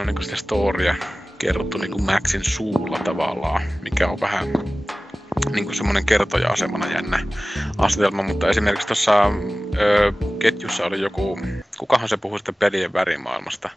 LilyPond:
<<
  \new Staff \with { instrumentName = "FM electric piano" } { \time 4/4 \key b \dorian \tempo 4 = 62 <fis b cis' d' a'>16 r16 <fis b cis' d' a'>8 r8 <fis b d' e' a'>4~ <fis b d' e' a'>16 <fis b d' e' gis'>4~ <fis b d' e' gis'>16 | <e gis b cis' gis'>16 r16 <e gis b cis' gis'>8 r8 <fis a cis' e' gis'>4~ <fis a cis' e' gis'>16 <fis a cis' e' fis'>8. r8 | <fis b cis' d' a'>16 r16 <fis b cis' d' a'>8 r8 <fis b d' e' a'>4 <fis b d' e' a'>4 <fis b d' e' b'>8 | }
  \new Staff \with { instrumentName = "Analog synth bass" } { \clef bass \time 4/4 \key b \dorian d,16 r16 d,16 d,16 r8 d,,16 r8 e,,16 r4 d,16 r16 | cis,16 r16 cis,16 cis,16 r8 cis16 r16 cis,16 r16 b,16 r8 d,,16 r16 d,16 | d,16 r16 d,16 d,16 r8 d,,16 r8 e,,16 r4 r16 b,,16 | }
  \new DrumStaff \with { instrumentName = "Drums" } \drummode { \time 4/4 <hh bd>16 hh16 hh16 hh16 <hc hh>16 hh16 <hh bd>16 hh16 <hh bd>16 hh16 <hh bd>16 hh16 <hc hh>16 hh16 <hh bd>16 hh16 | <hh bd>16 hh16 hh16 hh16 <hc hh>16 hh16 <hh bd>16 hh16 <hh bd>16 hh16 <hh bd>16 hh16 <hc hh>16 hh16 hh16 hh16 | <hh bd>16 hh16 hh16 hh16 <hc hh>16 hh16 <hh bd>16 hh16 <hh bd>16 <hc hh>16 <hh bd>16 hh16 <hc hh>16 hh16 <hh bd>16 hh16 | }
>>